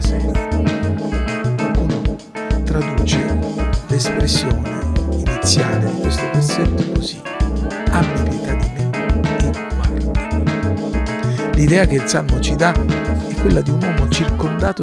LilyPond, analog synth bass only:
\new Staff \with { instrumentName = "Analog synth bass" } { \clef bass \time 4/4 \key b \mixolydian \tempo 4 = 98 b,,8 r16 dis,16 fis,16 fis,16 r16 b,,16 b,16 b,16 r16 b,,16 r4 | b,,8 r16 dis,16 dis,16 dis,16 r16 b,,16 b,16 b,16 r16 dis,16 dis,16 dis,16 r16 dis,16 | d,8 r16 fis,16 a,16 a,16 r16 d,16 d16 d16 r16 e,16 r4 | b,,8 r16 dis,16 dis,16 dis,16 r16 b,,16 b,16 b,16 r16 dis,16 dis,16 dis,16 r16 c,16 |
b,,8 r16 dis,16 fis,16 fis,16 r16 b,,16 b,16 b,16 r16 b,,16 r4 | b,,8 r16 dis,16 dis,16 dis,16 r16 b,,16 b,16 b,16 r16 dis,16 dis,16 dis,16 r16 dis,16 | }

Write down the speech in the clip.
serva. Qualcuno traduce l'espressione iniziale di questo versetto così, abbi pietà di me e guardami. L'idea che il Salmo ci dà è quella di un uomo circondato